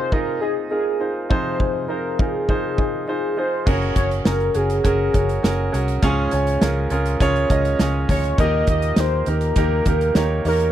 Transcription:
Already playing: grand piano C3 C4 D#4 F4 G#4 A#4 C5, soft synth lead C5
0.12 grand piano D#4 F4 G#4 D#5, soft synth lead A#4, kick
0.41 grand piano D#4 F4 G#4 D#5, soft synth lead G#4
0.70 grand piano D#4 F4 G#4 A#4, soft synth lead G#4
0.99 grand piano D#4 F4 G#4 C5
1.29 grand piano F2 C3 D#4 F4 G#4 C5, soft synth lead C5, kick
1.59 grand piano D#4 F4 G#4, kick
1.88 grand piano D#4 F4 G#4 C5, soft synth lead A#4
2.19 grand piano D#4 F4 G#4 A#4, soft synth lead G#4, kick
2.49 grand piano D#4 F4 G#4 C5, kick
2.78 grand piano D#4 F4 G#4 C5, kick
3.08 grand piano D#4 F4 G#4 C5
3.37 grand piano D#4 F4 G#4 C5, soft synth lead C5
3.66 fingered electric bass F#1, grand piano C#3 C#4 F#4 G#4 A#4, soft synth lead C#5, kick, crash
3.82 closed hi-hat
3.95 fingered electric bass F#1, grand piano C#4 F#4 G#4 A#4, soft synth lead C#5, kick, closed hi-hat
4.11 closed hi-hat
4.25 fingered electric bass F#1, grand piano C#4 F#4 G#4 C#5, soft synth lead A#4, snare, closed hi-hat
4.40 closed hi-hat
4.54 fingered electric bass F#1, grand piano C#4 F#4 G#4 A#4, soft synth lead G#4, closed hi-hat
4.70 closed hi-hat
4.84 fingered electric bass F#1, grand piano C#4 F#4 G#4 A#4, kick, closed hi-hat
5.13 fingered electric bass F#1, grand piano C#4 F#4 G#4 C#5, kick, closed hi-hat
5.29 closed hi-hat
5.43 fingered electric bass F#1, grand piano C#4 F#4 G#4 A#4, snare, closed hi-hat
5.72 fingered electric bass C2, grand piano C#4 F#4 G#4 A#4, closed hi-hat
5.88 closed hi-hat
6.02 fingered electric bass C#2, grand piano G#2 C#4 F4 G#4 C#5, kick, closed hi-hat
6.31 fingered electric bass C#2, grand piano C#4 F4 G#4 C#5, closed hi-hat
6.47 closed hi-hat
6.61 fingered electric bass C#2, grand piano C#4 F4 G#4 A#4, snare, closed hi-hat
6.90 fingered electric bass C#2, grand piano C#4 F4 G#4 A#4, closed hi-hat
7.06 closed hi-hat
7.20 fingered electric bass C#2, grand piano C#4 F4 G#4 C#5, kick, closed hi-hat
7.36 closed hi-hat
7.50 fingered electric bass C#2, grand piano C#4 F4 G#4 D#5, kick, closed hi-hat
7.65 closed hi-hat
7.79 fingered electric bass C#2, grand piano C#4 F4 G#4 C#5, snare, closed hi-hat
8.09 fingered electric bass D2, grand piano C#4 F4 G#4 C#5, soft synth lead C#5, kick, snare, open hi-hat
8.24 closed hi-hat
8.38 fingered electric bass D#2, grand piano A#2 A#3 D#4 G4 A#4, soft synth lead D#5, kick, closed hi-hat
8.67 fingered electric bass D#2, grand piano A#3 D#4 G4 A#4, soft synth lead D#5, kick, closed hi-hat
8.82 closed hi-hat
8.96 fingered electric bass D#2, grand piano A#3 D#4 G4 A#4, soft synth lead C5, snare, closed hi-hat
9.26 fingered electric bass D#2, grand piano A#3 D#4 G4 A#4, soft synth lead A#4, closed hi-hat
9.41 closed hi-hat
9.56 fingered electric bass D#2, grand piano A#3 D#4 G4 A#4, kick, closed hi-hat
9.86 fingered electric bass D#2, grand piano A#3 D#4 G4 A#4, kick, closed hi-hat
10.01 closed hi-hat
10.15 fingered electric bass D#2, grand piano A#3 D#4 G4 C#5, snare, closed hi-hat
10.45 fingered electric bass E2, grand piano A#3 D#4 G4 C#5, soft synth lead A#4, open hi-hat
10.59 closed hi-hat

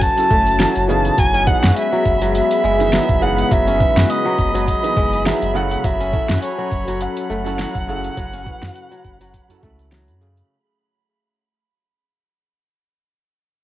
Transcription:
Already playing: kora C#3 F#3 C#4 F#4, felt piano F#3 C#4 E4 B4, analog synth pad F#3 C#4 F#4 A4
0.01 kamancheh A5, kick, open hi-hat, shaker
0.16 felt piano F#3 C#4 E4 A4, open hi-hat, shaker
0.31 sub bass F#1, kora A3, kick, shaker
0.47 open hi-hat, shaker
0.59 felt piano F#3 C#4 E4 A4, kora F#3, snare, open hi-hat, shaker
0.76 sub bass F#1, open hi-hat, shaker
0.88 kora C#3, felt piano E3 B3 D#4 G#4, kamancheh A5, shaker
1.05 open hi-hat, shaker
1.18 sub bass F#1, kora F#3, analog synth pad G#3 B3 F#4 G#4, kamancheh G#5, synth texture B5, kick, open hi-hat, shaker
1.34 kora C#4, open hi-hat, shaker
1.46 felt piano E3 B3 D#4 G#4, kamancheh F#5, kick, shaker
1.63 sub bass F#2, kora F#4, snare, open hi-hat, shaker
1.76 kamancheh E5, open hi-hat, shaker
1.92 kora F#3, shaker
2.06 sub bass F#1, kick, shaker
2.22 kora F#3, open hi-hat, shaker
2.35 kamancheh E5, open hi-hat, shaker
2.51 open hi-hat, shaker
2.64 sub bass F#1, kora G#3, shaker
2.79 felt piano D#3 E3 B3 G#4, open hi-hat, shaker
2.93 kora F#3, snare, open hi-hat, shaker
3.09 sub bass F#1, kick, open hi-hat, shaker
3.21 kora C#3, felt piano E3 B3 D#4 G#4, kamancheh F#5, shaker
3.38 open hi-hat, shaker
3.51 sub bass F#1, kora F#3, kamancheh E5, kick, open hi-hat, shaker
3.67 kora C#4, open hi-hat, shaker
3.78 felt piano E3 B3 D#4, kick, shaker
3.82 felt piano B4
3.96 sub bass F#2, kora F#4, snare, open hi-hat, shaker
4.09 kamancheh D#5, open hi-hat, shaker
4.25 kora F#3, shaker
4.39 sub bass F#1, kick, shaker
4.54 kora F#3, open hi-hat, shaker
4.68 kamancheh D#5, kick, open hi-hat, shaker
4.83 felt piano E3 B3 D#4 G#4, open hi-hat, shaker
4.97 sub bass F#1, kora G#3, kick, shaker
5.13 open hi-hat, shaker
5.25 felt piano E3 B3 D#4 G#4, kora F#3, kamancheh E5, snare, open hi-hat, shaker
5.42 sub bass F#1, open hi-hat, shaker
5.54 kora C#3, felt piano F#3 C#4 E4 A4, kamancheh F#5, shaker
5.71 open hi-hat, shaker
5.84 sub bass F#1, kora F#3, analog synth pad F#3 C#4 A4 G#5, kamancheh E5, kick, open hi-hat, shaker
6.00 kora C#4, open hi-hat, shaker
6.12 felt piano F#3 C#4 E4 A4, kick, shaker
6.29 sub bass F#2, kora F#4, snare, open hi-hat, shaker
6.42 kamancheh C#5, open hi-hat, shaker
6.58 kora F#3, shaker
6.71 sub bass F#1, kick, shaker
6.88 kora F#3, open hi-hat, shaker
7.01 kamancheh F#5, open hi-hat, shaker
7.17 open hi-hat, shaker
7.30 sub bass F#1, kora A3, shaker
7.45 felt piano F#3 C#4 E4 A4, open hi-hat, shaker
7.59 kora F#3, snare, open hi-hat, shaker
7.75 sub bass F#1, kick, open hi-hat, shaker
7.87 kora C#3, felt piano F#3 C#4 E4 A4, shaker
8.04 open hi-hat, shaker
8.17 sub bass F#1, kora F#3, analog synth pad F#4, kick, open hi-hat, shaker
8.33 kora C#4, open hi-hat, shaker
8.44 felt piano F#3 C#4 E4, kick, shaker
8.48 felt piano B4
8.62 sub bass F#2, kora F#4, snare, open hi-hat, udu, shaker
8.76 open hi-hat, shaker
8.91 kora F#3, open hi-hat, shaker
9.05 sub bass F#1, kick, shaker
9.21 kora F#3, open hi-hat, shaker
9.34 kick, open hi-hat, shaker
9.49 felt piano F#3 C#4 E4 A4, open hi-hat, udu, shaker
9.61 sub bass C#2, felt piano F#3 C#4 E4, kora A3, kick, shaker
9.65 felt piano A4
9.79 open hi-hat, shaker
9.92 kora F#3, snare, open hi-hat, shaker
10.08 sub bass F#2, open hi-hat, shaker
10.21 kora C#3, shaker
10.37 open hi-hat, shaker

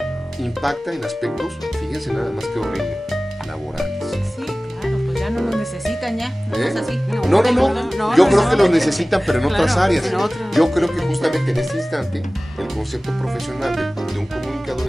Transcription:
Already playing: upright bass F1
0.00 hollow-body jazz guitar D#5
0.33 hi-hat pedal, ride
0.55 hollow-body jazz guitar C5, ride
0.68 hollow-body jazz guitar A#4, kick, ride
0.90 snare
1.02 hollow-body jazz guitar D5, cross-stick, hi-hat pedal, ride
1.24 grand piano D#3 A#3 D4 F4 G4
1.37 upright bass D#2, hollow-body jazz guitar C5, kick, ride
1.59 hollow-body jazz guitar A#4, snare
1.71 upright bass D2, hollow-body jazz guitar A4, kick, hi-hat pedal, ride
1.94 ride
2.06 upright bass C2, hollow-body jazz guitar G4, kick
2.18 upright bass A#1
2.29 upright bass G1
2.40 upright bass A#1, hollow-body jazz guitar A#4, kick, hi-hat pedal, ride
2.62 grand piano A3 C4 D#4 G4 A4, kick, ride
2.75 upright bass A1, kick, ride
2.80 hollow-body jazz guitar D5
2.97 muted upright bass stroke
3.08 upright bass G1, hollow-body jazz guitar D#5, kick, hi-hat pedal, ride
3.31 ride
3.43 upright bass A1, kick, ride
3.78 upright bass F#1, hollow-body jazz guitar D5, kick, hi-hat pedal, ride
4.00 grand piano A#3 D4 F4 G4 A4, ride
4.12 upright bass G1, hollow-body jazz guitar C5, kick, ride
4.34 muted upright bass stroke
4.38 hollow-body jazz guitar A#4
4.47 upright bass A#1, hollow-body jazz guitar A4, kick, hi-hat pedal, ride
4.70 ride
4.82 upright bass C2, hollow-body jazz guitar G4, kick, ride
5.15 upright bass D2, hollow-body jazz guitar A#4, kick, hi-hat pedal, ride
5.37 grand piano G#3 C#4 F4 G4 B4, ride
5.50 upright bass C#2, hollow-body jazz guitar C#5, kick, ride
5.85 upright bass F2, hollow-body jazz guitar D#5, kick, hi-hat pedal, ride
6.08 ride
6.19 upright bass G#2, kick, ride
6.53 upright bass A#2, hollow-body jazz guitar C#5, kick, hi-hat pedal, ride
6.75 grand piano A#3 D4 D#4 G4 C5, ride
6.88 upright bass C3, hollow-body jazz guitar C5, kick, ride
7.12 hollow-body jazz guitar A#4
7.22 upright bass G2, grand piano A#3 D4 D#4 G4 C5, hollow-body jazz guitar A4, kick, hi-hat pedal, ride
7.44 snare, ride
7.57 upright bass D#2, hollow-body jazz guitar G4, kick
7.91 upright bass D2, hollow-body jazz guitar A#4, kick, hi-hat pedal, ride
8.13 ride
8.24 upright bass C2, grand piano A3 C4 D#4 G4 C5, hollow-body jazz guitar D5, kick, ride
8.47 kick
8.59 upright bass A#1, hollow-body jazz guitar D#5, kick, hi-hat pedal, ride
8.81 grand piano A3 D4 D#4 F#4 D#5, snare, ride
8.92 upright bass A1, kick, snare, ride
9.15 kick
9.27 upright bass F#1, hollow-body jazz guitar D5, kick, hi-hat pedal, ride
9.49 kick, ride
9.62 upright bass G1, hollow-body jazz guitar C5, kick, ride
9.87 hollow-body jazz guitar A#4
9.96 upright bass A1, hollow-body jazz guitar G4, kick, hi-hat pedal, ride
10.18 hollow-body jazz guitar A4, snare, ride
10.30 upright bass A#1, hollow-body jazz guitar A#4, kick, ride
10.52 hollow-body jazz guitar D5, snare, ride
10.65 upright bass D2, hi-hat pedal
10.76 upright bass A#1
10.87 upright bass G1, hollow-body jazz guitar C5, ride
10.98 upright bass C2, hollow-body jazz guitar A#4, kick, ride
11.20 grand piano C4 D4 D#4 G4 A#4, hollow-body jazz guitar D#5, muted upright bass stroke
11.33 upright bass C3, hollow-body jazz guitar C5, kick, hi-hat pedal, ride
11.55 hollow-body jazz guitar D5, ride
11.67 upright bass B2, hollow-body jazz guitar D#5, kick, ride
12.01 upright bass F#2, hi-hat pedal, high tom
12.12 high tom
12.24 high tom
12.35 upright bass D2, kick, crash
12.57 grand piano A#3 C4 D4 F4 G4
12.70 upright bass C#2, kick, hi-hat pedal, ride
12.92 ride
13.04 upright bass C2, tenor saxophone G3, kick, ride
13.26 tenor saxophone A#3
13.39 upright bass A#1, tenor saxophone D4, kick, hi-hat pedal, ride
13.61 tenor saxophone F4, snare, ride
13.74 upright bass G#1, tenor saxophone D#4, kick, ride
13.96 grand piano G#3 C4 D#4 F4 G4, snare
14.08 upright bass G1, kick, snare, hi-hat pedal, ride
14.30 tenor saxophone D#4, kick, ride
14.43 upright bass A#1, tenor saxophone D4, kick, ride
14.65 tenor saxophone F3, snare
14.78 upright bass D2, tenor saxophone G#3, kick, snare, hi-hat pedal, ride

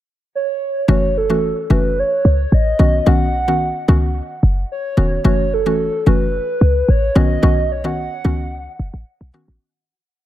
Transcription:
0.35 soft synth lead C#5
0.88 808-style bass F#1, synth pluck E3 A3 C#4 F#4, soft synth lead C#5
1.17 soft synth lead A4
1.30 synth pluck E3 A3 C#4 F#4
1.70 808-style bass F#1, synth pluck E3 A3 C#4 F#4, soft synth lead B4
1.99 soft synth lead C#5
2.25 808-style bass C#2
2.52 808-style bass A1, soft synth lead D#5
2.79 808-style bass B1, synth pluck D#3 B3 C#4 F#4
3.06 808-style bass B1, synth pluck D#3 B3 C#4 F#4, soft synth lead F#5
3.48 synth pluck D#3 B3 C#4 F#4
3.88 808-style bass C#2, synth pluck D#3 B3 C#4 F#4
4.43 808-style bass F#1
4.72 soft synth lead C#5
4.97 808-style bass E1, synth pluck D#3 B3 C#4 F#4
5.24 808-style bass F#1, synth pluck E3 A3 C#4 F#4, soft synth lead C#5
5.54 soft synth lead A4
5.66 synth pluck E3 A3 C#4 F#4
6.06 808-style bass F#1, synth pluck E3 A3 C#4 F#4, soft synth lead B4
6.61 808-style bass C#2
6.88 808-style bass A1, soft synth lead C#5
7.15 808-style bass B1, synth pluck D#3 B3 C#4 F#4, soft synth lead D#5
7.43 808-style bass B1, synth pluck D#3 B3 C#4 F#4
7.72 soft synth lead C#5
7.84 synth pluck D#3 B3 C#4 F#4, soft synth lead F#5
8.24 808-style bass C#2, synth pluck D#3 B3 C#4 F#4
8.79 808-style bass F#1
8.94 808-style bass A1
9.21 808-style bass B1
9.34 synth pluck D#3 B3 C#4 F#4
9.48 808-style bass A1

